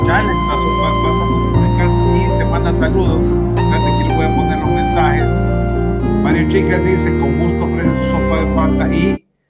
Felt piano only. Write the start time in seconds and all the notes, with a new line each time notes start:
0.02 A#1
0.26 F4
0.51 G4
0.78 D5
1.03 G4
1.29 F2
1.54 A#1
1.79 F4
2.05 G4
2.30 D5
2.55 G4
2.80 F2
3.05 A#1
3.31 F4
3.56 G4
3.83 D5
4.09 G4
4.36 F2
4.64 A#1
4.92 F4
5.20 G4
5.48 D5
5.75 G4
6.02 F2
6.29 D#2
6.47 A#2
6.64 G4
6.82 A#2
7.00 F4
7.17 G4
7.34 F4
7.50 G4
7.67 F4
7.84 C2
8.01 G2
8.19 G4
8.37 G2
8.53 C4
8.70 G4
8.87 F4
9.04 G4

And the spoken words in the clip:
challenge, una sopa de patas, a nosotros nos encanta. Y te manda saludos. Espérate, aquí les voy a poner los mensajes. Mario Chicas dice, con gusto ofrece su sopa de pata y